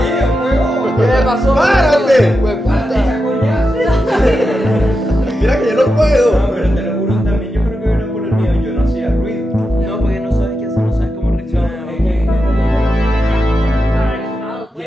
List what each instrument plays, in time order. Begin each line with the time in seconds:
Already playing: analog synth pad A3 C4 F4 C5 F5
0.20 detuned saw bass A1
0.50 detuned saw bass A1
0.96 detuned saw bass A2
1.12 detuned saw bass A1
1.42 detuned saw bass A1
1.73 detuned saw bass A1
2.19 detuned saw bass A2
2.34 detuned saw bass A1
2.49 analog synth pad G3 E4 A4 E5
2.65 detuned saw bass A1
2.95 detuned saw bass A1
3.41 detuned saw bass A2
3.57 detuned saw bass A1
3.87 detuned saw bass A1
4.18 detuned saw bass A1
4.64 detuned saw bass A2
4.79 detuned saw bass A1
4.94 analog synth pad D5
5.10 detuned saw bass A1
5.40 detuned saw bass A1
5.86 detuned saw bass A2
6.01 detuned saw bass A1
6.32 detuned saw bass A1
6.63 detuned saw bass A1
7.09 detuned saw bass A2
7.24 detuned saw bass A1
7.39 analog synth pad B3 E4 B4 E5
7.55 detuned saw bass A1
7.85 detuned saw bass A1
8.31 detuned saw bass A2
8.46 detuned saw bass A1
8.77 detuned saw bass A1
9.08 detuned saw bass A1
9.54 detuned saw bass A2
9.69 detuned saw bass A1
9.99 detuned saw bass A1
10.30 detuned saw bass A1
10.76 detuned saw bass A2
10.91 detuned saw bass A1
11.22 detuned saw bass A1
11.52 detuned saw bass A1
11.98 detuned saw bass A1
12.14 detuned saw bass A1
12.29 detuned saw bass A1, analog synth pad G3 C4 E4 A4 E5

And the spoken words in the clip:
oye, huevo. ¿Qué le pasó? ¡Párate! Pues Párate, coñazo. Mira que yo no puedo. No, pero te lo juro también, yo creo que era por el miedo, yo no hacía ruido. No, porque no sabes qué hacer, no sabes cómo No, reaccionar. es que en realidad es demasiado difícil saber cómo reaccionar. Y pues.